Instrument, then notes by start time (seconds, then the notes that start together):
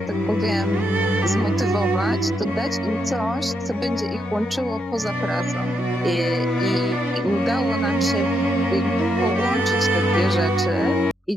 cello
Already playing: F#3
0.08 G2 E4 G4
0.27 B4
0.45 G4
0.63 B4
0.81 G4 A4
1.03 B4
1.22 G4
1.42 E4 B4
1.60 F#4 G4
1.82 B4
2.02 E4 G4
2.26 B4
2.43 F#2 A#3 C#4 C#5
2.68 A#4
2.90 C#5
3.10 A#4
3.31 C#5
3.51 A#4
3.71 C#4 C#5
3.95 A#4
4.14 B3 C#5
4.36 A#4
4.57 C#4 C#5
4.79 A#4
4.95 B2 F#3 D4
5.01 D5
5.20 B4
5.42 D5
5.61 B4
5.79 F#4 D5
6.01 B4
6.16 B3 E4 D5
6.37 B4
6.55 D5
6.74 B4
6.92 D4 D5
7.10 B4
7.26 F#2 A#3 C#4 C#5
7.49 A#4
7.65 F#3 C#5
7.87 A#4
8.03 A#3 C#5
8.25 A#4
8.45 C#5
8.63 A#4
8.84 C#5
8.99 E4 A#4
9.17 F#4 C#5
9.37 G4 A#4
9.54 G2 B3 A4
9.59 B4
10.14 G4
10.32 F#4
10.73 F#2 C#4 E4 A#4